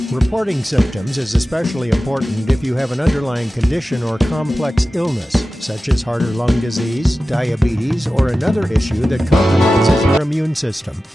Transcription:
0.08 closed hi-hat soft
0.21 kick medium
0.21 closed hi-hat medium
0.21 muted conga medium
0.50 open hi-hat medium
0.50 muted conga soft
0.65 closed hi-hat soft
0.78 kick loud
0.78 snare medium
0.78 closed hi-hat medium
0.78 high conga medium
1.07 open hi-hat medium
1.22 closed hi-hat medium
1.35 kick loud
1.35 closed hi-hat medium
1.35 muted conga soft
1.64 open hi-hat soft
1.64 muted conga soft
1.64 low conga medium
1.79 closed hi-hat soft
1.92 kick medium
1.92 snare medium
1.92 closed hi-hat medium
1.92 high conga medium
2.20 snare soft
2.20 open hi-hat medium
2.20 high conga medium
2.37 closed hi-hat soft
2.49 kick loud
2.49 closed hi-hat medium
2.49 muted conga medium
2.78 open hi-hat medium
2.78 muted conga soft
2.94 closed hi-hat soft
3.07 kick loud
3.07 snare medium
3.07 closed hi-hat medium
3.07 high conga medium
3.36 open hi-hat medium
3.50 closed hi-hat soft
3.64 kick loud
3.64 closed hi-hat medium
3.64 muted conga medium
3.92 open hi-hat soft
3.92 muted conga soft
4.07 closed hi-hat soft
4.20 kick loud
4.20 snare loud
4.20 closed hi-hat medium
4.20 high conga medium
4.49 open hi-hat medium
4.49 high conga medium
4.65 closed hi-hat soft
4.77 kick medium
4.77 closed hi-hat medium
4.77 muted conga medium
5.05 open hi-hat medium
5.05 muted conga soft
5.21 closed hi-hat medium
5.34 kick loud
5.34 snare loud
5.34 closed hi-hat medium
5.34 high conga medium
5.63 open hi-hat medium
5.78 closed hi-hat medium
5.91 kick loud
5.91 closed hi-hat medium
5.91 muted conga medium
6.20 open hi-hat soft
6.20 muted conga soft
6.20 low conga medium
6.35 closed hi-hat soft
6.48 kick loud
6.48 snare medium
6.48 closed hi-hat medium
6.48 high conga medium
6.76 snare soft
6.76 open hi-hat medium
6.76 high conga medium
6.92 closed hi-hat soft
7.05 kick medium
7.05 high tom medium
7.05 muted conga medium
7.20 high tom soft
7.34 high tom medium
7.49 high tom soft
7.62 kick loud
7.62 mid tom medium
7.62 high conga medium
7.77 mid tom medium
7.90 mid tom medium
8.06 mid tom medium
8.19 kick loud
8.19 mid tom medium
8.19 muted conga medium
8.34 mid tom medium
8.47 mid tom medium
8.47 muted conga soft
8.47 low conga medium
8.62 mid tom medium
8.76 kick loud
8.76 floor tom medium
8.76 high conga medium
8.91 floor tom medium
9.04 floor tom loud
9.04 high conga medium
9.20 floor tom medium
9.32 9.63 F#2 loud
9.32 10.18 E3 medium
9.32 9.54 F#3 loud
9.32 10.18 F#3 medium
9.32 10.18 A3 medium
9.32 9.55 C#4 medium
9.32 9.48 C#4 medium
9.32 10.18 E4 medium
9.32 9.55 E4 medium
9.32 9.47 E4 medium
9.32 10.18 F#4 medium
9.32 9.55 A4 loud
9.32 9.46 A4 medium
9.32 9.46 C#5 medium
9.32 kick loud
9.32 crash loud
9.32 tambourine medium
9.32 muted conga medium
9.47 muted clean electric guitar stroke medium
9.60 10.18 F#3 medium
9.60 9.73 C#4 medium
9.60 10.18 C#4 medium
9.60 10.18 E4 medium
9.60 9.68 G4 medium
9.60 9.73 A4 medium
9.60 9.73 E5 loud
9.60 muted clean electric guitar stroke soft
9.60 open hi-hat medium
9.60 tambourine medium
9.68 10.18 A4 medium
9.75 9.85 A2 loud
9.75 9.87 C#4 medium
9.75 9.87 E4 medium
9.75 9.87 A4 medium
9.75 9.87 C#5 medium
9.75 closed hi-hat medium
9.88 10.01 C#4 medium
9.88 10.01 A4 medium
9.88 10.01 E5 medium
9.88 muted clean electric guitar stroke soft
9.88 kick loud
9.88 snare loud
9.88 closed hi-hat medium
9.88 tambourine loud
9.88 high conga medium
10.04 10.13 F#2 loud
10.04 10.16 C#4 medium
10.04 10.17 E4 medium
10.04 10.17 A4 medium
10.04 10.18 C#5 medium

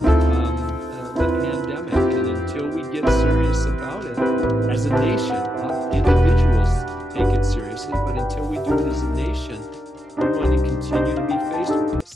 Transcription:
0.04 0.72 D2 loud
0.04 0.91 C4 medium
0.04 0.92 E4 medium
0.04 0.93 F4 medium
0.08 0.93 A4 loud
1.15 1.52 E2 medium
1.15 1.78 C4 medium
1.15 1.78 E4 medium
1.15 1.79 F4 medium
1.20 1.80 B4 medium
1.92 2.48 F2 medium
1.92 2.79 C4 loud
1.92 2.80 E4 medium
1.92 2.81 F4 medium
1.92 2.81 G4 loud
3.03 3.72 A1 loud
3.03 3.91 C4 loud
3.03 3.92 E4 medium
3.03 3.92 G4 medium
3.07 3.93 B4 loud
4.17 4.35 C4 loud
4.17 4.36 E4 medium
4.17 4.37 G4 medium
4.22 4.38 B4 medium
4.40 5.08 A1 medium
4.40 4.82 C4 medium
4.40 4.82 E4 medium
4.40 4.83 G4 medium
4.44 4.84 B4 medium
4.91 5.53 C4 loud
4.91 5.30 E4 medium
4.91 5.31 G4 medium
4.91 5.28 A5 medium
4.95 5.32 B4 medium
5.30 5.65 F#5 medium
5.54 5.68 E4 medium
5.54 5.67 C5 medium
5.69 5.92 B4 medium
5.69 5.89 E5 medium
5.69 5.91 G5 medium
5.90 6.04 F#1 medium
5.90 6.05 G4 soft
5.90 6.26 E5 medium
6.04 6.72 E1 loud
6.04 6.91 D4 loud
6.04 6.92 F#4 medium
6.04 6.93 G4 loud
6.08 6.93 B4 loud
7.16 7.52 F#1 medium
7.16 7.78 D4 medium
7.16 7.79 F#4 medium
7.16 7.79 G4 medium
7.20 7.80 B4 medium
7.92 8.47 G1 medium
7.92 8.15 D5 medium
7.92 8.15 B5 medium
8.17 8.53 B4 medium
8.17 8.52 G5 medium
8.56 8.68 G4 soft
8.56 8.91 E5 medium
8.67 9.35 C2 medium
8.67 9.89 D4 medium
8.67 9.90 D#4 medium
8.67 9.91 G4 medium
8.71 9.92 A#4 medium
10.17 10.35 D4 medium
10.17 10.36 D#4 medium
10.17 10.37 G4 medium
10.21 10.37 C5 medium
10.40 11.08 C2 medium
10.40 10.82 D4 medium
10.40 10.83 D#4 medium
10.40 10.83 G4 medium
10.45 10.84 C5 medium
10.91 11.53 D4 medium
10.91 11.54 D#4 medium
10.91 11.54 G4 medium
10.91 11.15 D#5 medium
10.95 11.55 C5 medium
11.17 11.30 F5 medium
11.31 11.53 G5 medium
11.54 12.01 A5 medium
11.66 11.97 D4 medium
11.66 11.98 D#4 medium
11.66 11.99 G4 medium
11.70 12.00 A4 medium
11.93 12.01 C2 medium

